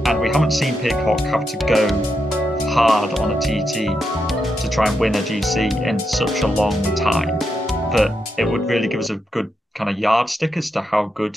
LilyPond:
<<
  \new Staff \with { instrumentName = "Tine electric piano" } { \time 4/4 \key d \major \tempo 4 = 106 << { r1 | r2 r8. <b'' e'''>16 <fis'' cis'''>16 <e'' a''>8 r16 | r1 | r8. <cis'' fis''>16 <e'' a''>8 <fis'' b''>16 <d'' g''>8 r4. r16 | } \\ { <d' fis' cis'' e''>4 r8 <d' fis' cis'' fis''>4 r16 <d' fis' cis'' ees'' e''>4 r16 | <d' fis' cis'' e''>4 r8 <d' fis' cis'' d'' e''>4 r4 <c' a' b' d'' dis''>8~ | <c' a' b' d'' dis''>4 r8 <c' a' b' fis''>4 r16 <c' a' b' dis''>4 r16 | <d' fis' g' e''>4 r4. r16 <b g' a' b' cis''>4 r16 | } >> }
  \new Staff \with { instrumentName = "Fingered electric bass" } { \clef bass \time 4/4 \key d \major d,8 d,8 r8 d,8 d8 r16 d,16 r16 e,16 c,16 cis,16 | d,8 d,8 r8 d,8 d8 r16 d,16 r16 e,16 b,,16 bes,,16 | b,,8 b,,8 r8 b,,8 b,8 r16 b,,16 r16 c,16 d,16 dis,16 | e,8 e,8 r8 e,8 a,8 r16 a,,16 r4 | }
  \new DrumStaff \with { instrumentName = "Drums" } \drummode { \time 4/4 <hh bd>8 hh8 <hh sn>8 <hh bd>8 <hh bd>8 hh16 bd16 <hh sn>16 bd16 hh8 | hh8 hh8 <hh sn>8 <hh bd>8 <hh bd>8 hh8 <hh sn>8 <hh bd>16 sn16 | hh8 <hh sn>8 <hh sn>8 <hh bd>8 <hh bd>8 hh16 bd16 <hh sn>16 bd16 hh16 sn16 | hh8 hh8 <hh sn>8 <hh bd>8 <hh bd>8 hh8 r4 | }
>>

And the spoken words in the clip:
And we haven't seen Pidcock have to go hard on a TT to try and win a GC in such a long time that it would really give us a good kind of yardstick as to how good